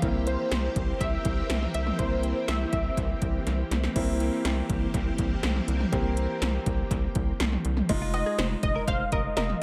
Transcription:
Already playing: G4
0.02 C2 E3 A#3 C4 E4, kick, closed hi-hat
0.27 C5, closed hi-hat
0.51 C2, snare, closed hi-hat
0.76 C2, kick, closed hi-hat
1.01 C2 E5, kick, closed hi-hat
1.25 C2, kick, closed hi-hat
1.50 C2, snare, closed hi-hat
1.62 mid tom
1.74 C2 E5, closed hi-hat
1.87 mid tom
1.99 C2 A#3 C4 E4 C5, kick, closed hi-hat
2.23 closed hi-hat
2.48 C2 E5, snare, closed hi-hat
2.73 C2 E5, kick, closed hi-hat
2.97 C2, kick, closed hi-hat
3.22 C2, kick, closed hi-hat
3.46 C2, snare, closed hi-hat
3.71 C2, snare, closed hi-hat
3.84 snare
3.95 C2 E3 A#3 C4 E4 G4, kick, closed hi-hat, crash
4.20 closed hi-hat
4.45 C2, snare, closed hi-hat
4.70 C2, kick, closed hi-hat
4.94 C2, kick, closed hi-hat
5.18 C2, kick, closed hi-hat
5.43 C2, snare, closed hi-hat
5.56 mid tom
5.68 C2, closed hi-hat
5.80 mid tom
5.92 C2 A#3 C4 G4, kick, closed hi-hat
6.17 closed hi-hat
6.42 C2, snare, closed hi-hat
6.66 C2, kick, closed hi-hat
6.91 C2, kick, closed hi-hat
7.15 C2, kick, closed hi-hat
7.40 C2, snare, closed hi-hat
7.52 mid tom
7.65 C2, closed hi-hat
7.77 mid tom
7.89 F1 G#3 D#4 F4, kick, closed hi-hat, crash
8.02 F4
8.14 D#5, closed hi-hat, cowbell
8.26 G#4
8.38 F1 C5, snare, closed hi-hat
8.63 F1 D#5, kick, closed hi-hat
8.76 A#4
8.88 F1 C5 F5, kick, closed hi-hat
9.12 F1 A#4 D#5, kick, closed hi-hat
9.37 F1 A#4 D#5, snare, closed hi-hat
9.49 mid tom

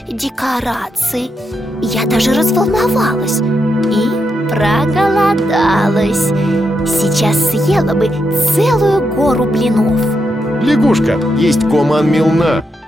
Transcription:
0.59 D3 A3 F#4 B4
2.34 E4
4.09 G3 E4
7.60 A3 F#4
9.35 E4
11.10 D3 G3 E4 B4

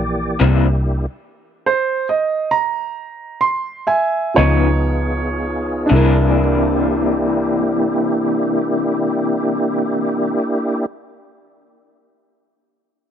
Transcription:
Already playing: A#1 E3 A#3 G4 D5
0.40 C2 C3 E3 A#3 D4 E4 G4
1.66 C5
2.09 D#5
2.51 A#5
3.41 C6
3.87 E5 G#5
4.34 C#2 F3 B3 D#4 F4 G#4 C#5
4.39 C#3 F3 B3
5.86 C3 D4 E4
5.92 C2 E3 A#3 D4 E4 G#4 A#4
5.96 D4
6.44 A#3 D4 E4 G4

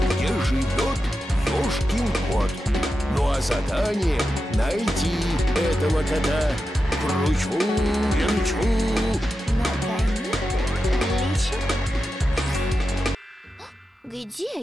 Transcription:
Already playing: F#3 C#4 C#5
0.02 snare, shaker
0.10 F#2, snare, closed hi-hat, ride
0.19 F#3 C#4 F#4, kick, closed hi-hat, shaker
0.27 closed hi-hat, ride, shaker
0.44 F#1, kick, closed hi-hat, ride
0.54 snare
0.62 closed hi-hat, ride, shaker
0.70 snare, closed hi-hat, shaker
0.78 snare, closed hi-hat, ride
0.96 A1, kick, closed hi-hat, ride, shaker
1.03 snare
1.12 closed hi-hat, ride
1.21 snare, closed hi-hat
1.30 C#2, kick, closed hi-hat, ride, shaker
1.47 snare, closed hi-hat, ride
1.55 snare, closed hi-hat, shaker
1.64 F#1 F#3 C#4 F#4, closed hi-hat, ride, shaker
1.81 kick, closed hi-hat, ride
1.89 snare
1.97 closed hi-hat, ride, shaker
2.06 snare, closed hi-hat, shaker
2.15 F#1, snare, closed hi-hat, ride
2.23 F#3 C#4 F#4, snare
2.31 kick, closed hi-hat, ride, shaker
2.40 snare
2.49 closed hi-hat, ride
2.57 snare, closed hi-hat
2.66 C#2, kick, closed hi-hat, ride, shaker
2.74 F#3 C#4 F#4, snare, shaker
2.83 snare, closed hi-hat, ride
2.92 kick, closed hi-hat, shaker
3.00 closed hi-hat, ride, shaker
3.17 F#1 A4, kick, closed hi-hat, ride
3.25 snare
3.34 closed hi-hat, ride, shaker
3.43 snare, closed hi-hat, shaker
3.51 snare, closed hi-hat, ride
3.68 A1, kick, closed hi-hat, ride, shaker
3.77 snare
3.85 closed hi-hat, ride
3.94 snare, closed hi-hat
4.02 C#2, kick, closed hi-hat, ride, shaker
4.19 snare, closed hi-hat, ride
4.28 snare, closed hi-hat, shaker
4.36 F#3 C#4 F#4, closed hi-hat, ride, shaker
4.54 kick, closed hi-hat, ride
4.62 snare
4.70 closed hi-hat, ride, shaker
4.79 snare, closed hi-hat, shaker
4.87 F#1, snare, closed hi-hat, ride
4.96 F#3 C#4 F#4, snare
5.04 kick, closed hi-hat, ride, shaker
5.13 snare
5.21 closed hi-hat, ride
5.30 snare, closed hi-hat
5.39 F#1 F#3 C#4 F#4, kick, closed hi-hat, ride, shaker
5.47 snare, shaker
5.56 F#2, snare, closed hi-hat, ride
5.64 F#3 C#4 F#4, kick, closed hi-hat, shaker
5.72 closed hi-hat, ride, shaker
5.90 F#1, kick, closed hi-hat, ride
5.99 snare
6.07 closed hi-hat, ride, shaker
6.15 snare, closed hi-hat, shaker
6.24 snare, closed hi-hat, ride
6.41 A1, kick, snare, closed hi-hat, ride, shaker
6.45 snare, ride
6.50 snare, ride
6.58 closed hi-hat, ride
6.66 snare, closed hi-hat
6.75 C#2, kick, closed hi-hat, ride, shaker
6.92 snare, closed hi-hat, ride
7.01 snare, closed hi-hat, shaker
7.09 F#2 F#3 C#4 F#4, closed hi-hat, ride, shaker
7.26 kick, closed hi-hat, ride
7.35 snare
7.43 closed hi-hat, ride, shaker
7.51 snare, closed hi-hat, shaker
7.60 snare, closed hi-hat, ride
7.69 F#3 C#4 F#4, snare
7.77 C#2, kick, closed hi-hat, ride, shaker
7.85 snare, closed hi-hat
7.94 closed hi-hat, ride
8.03 snare, closed hi-hat
8.11 F#3 C#4 F#4, kick, closed hi-hat, ride, shaker
8.20 snare, shaker
8.28 C#2, snare, closed hi-hat, ride
8.37 F#3 C#4 F#4, kick, closed hi-hat, shaker
8.45 closed hi-hat, ride, shaker
8.62 F#1 C#5, kick, closed hi-hat, ride
8.72 snare
8.79 closed hi-hat, ride, shaker
8.88 snare, closed hi-hat, shaker
8.96 snare, closed hi-hat, ride
9.14 A1, kick, closed hi-hat, ride, shaker
9.22 snare
9.31 closed hi-hat, ride
9.39 snare, closed hi-hat
9.48 C#2, kick, closed hi-hat, ride, shaker
9.65 snare, closed hi-hat, ride
9.73 snare, closed hi-hat, shaker
9.82 F#3 C#4 F#4, closed hi-hat, ride, shaker
9.99 kick, closed hi-hat, ride
10.07 snare
10.16 closed hi-hat, ride, shaker
10.24 snare, closed hi-hat, shaker
10.33 F#1, snare, closed hi-hat, ride
10.41 F#3 C#4 F#4, snare
10.50 kick, closed hi-hat, ride, shaker
10.59 snare
10.67 closed hi-hat, ride
10.76 snare, closed hi-hat
10.84 F#1 F#3 C#4 F#4, kick, closed hi-hat, ride, shaker
10.93 snare, shaker
11.01 F#2, snare, closed hi-hat, ride
11.10 F#3 C#4 F#4, kick, closed hi-hat, shaker
11.18 closed hi-hat, ride, shaker
11.35 F#1, kick, closed hi-hat, ride
11.44 snare
11.52 closed hi-hat, ride, shaker
11.61 snare, closed hi-hat, shaker
11.69 snare, closed hi-hat, ride
11.86 A1, kick, closed hi-hat, ride, shaker
11.95 snare
12.03 closed hi-hat, ride
12.12 snare, closed hi-hat
12.21 C#2, kick, closed hi-hat, ride, shaker
12.36 snare, closed hi-hat, ride
12.46 snare, closed hi-hat, shaker
12.54 F#1 F#3 C#4 F#4, closed hi-hat, ride, shaker
12.71 kick, closed hi-hat, ride
12.80 snare
12.89 closed hi-hat, ride, shaker
12.97 snare, closed hi-hat, shaker
13.06 F#1, snare, closed hi-hat, ride

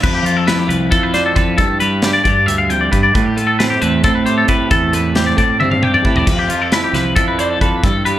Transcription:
0.02 F2 B4, kick, crash
0.14 G4
0.23 F3 F4, closed hi-hat
0.37 A4
0.47 E4 B4, snare, closed hi-hat
0.58 G4
0.68 C2 F3 B4, closed hi-hat
0.91 F2 E4 A4, kick, closed hi-hat
1.03 B4
1.14 C5 D5, snare, closed hi-hat
1.26 A4
1.36 F2 A4 B4, kick, closed hi-hat
1.58 G2 A4, kick, closed hi-hat
1.80 G3 B4, closed hi-hat
2.02 D4 G4, snare, closed hi-hat
2.13 D5
2.24 G2 G3 D5, kick, closed hi-hat
2.46 D2 E5, closed hi-hat
2.58 F5
2.70 F2 G5, closed hi-hat
2.81 D5
2.91 G2 B4, kick, closed hi-hat
3.03 D5
3.14 A2 B4, kick, closed hi-hat
3.26 G4
3.36 A3 F4, closed hi-hat
3.47 A4
3.59 C4 B4, snare, closed hi-hat
3.70 G4
3.82 E2 A3 B4, closed hi-hat
4.04 A2 C4 A4, kick, closed hi-hat
4.15 B4
4.26 G4 C5, closed hi-hat
4.38 A4
4.48 A2 E4 B4, kick, closed hi-hat
4.71 E2 A2 A4, kick, closed hi-hat
4.93 A3 B4, closed hi-hat
5.15 C4 G4, snare, closed hi-hat
5.26 D5
5.37 A2 A3 D5, kick, closed hi-hat
5.60 G2 C4 E5, high tom
5.71 F5, high tom
5.82 G4 G5, mid tom
5.94 D5, mid tom
6.05 A2 E4 B4, kick
6.16 D5, floor tom
6.27 F2 B4, kick, closed hi-hat, crash
6.39 G4
6.49 F3 F4, closed hi-hat
6.62 A4
6.72 E4 B4, snare, closed hi-hat
6.84 G4
6.93 C2 F3 B4, snare, closed hi-hat
7.16 F2 E4 A4, kick, closed hi-hat
7.28 B4
7.39 C5 D5, closed hi-hat
7.50 A4
7.61 F2 A4 B4, kick, closed hi-hat
7.83 G2 A4, kick, closed hi-hat
8.05 G3 B4, closed hi-hat

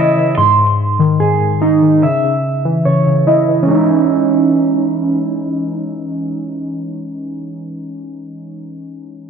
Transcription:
Already playing: C#3 E3 E4 C#5 D#5 E5
0.16 E3
0.38 G#2 C6
0.58 G#2
0.99 D#3
1.20 G#2 G#4
1.41 G#2
1.61 D#4
1.82 D#3
2.03 C#3 E5
2.24 C#3
2.65 E3
2.85 C#3 C#5
3.06 C#3
3.27 E4 D#5
3.48 E3
3.62 E3 C#4
3.66 G#3 D#4
3.70 C#4 E4
3.74 D#4

